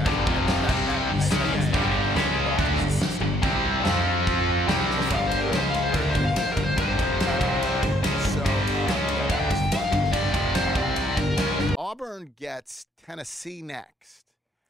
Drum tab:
CC |x---x-x-x---x---|x---x---x---x---|x---x---x---x---|----------------|
RD |----------------|----------------|----------------|x-x-x-x-x-x-x-x-|
SD |----o-------oo-o|----o-------o---|----o-------oooo|----o-------o---|
FT |----------------|----------------|----------------|----------------|
BD |o-o---o---------|o-------o-------|o-------o-------|o-------o-o---o-|

CC |----------------|----------------|----------------|
RD |x-x-x-x-x-x-x-x-|x-x-x-x-x-x-x-x-|x-x-x-x-x-x-x---|
SD |----o-------oo--|----o-------o--o|----o-------o-o-|
FT |----------------|----------------|---------------o|
BD |o-o---o---o---o-|o-------o-o---o-|o-o---o---o-----|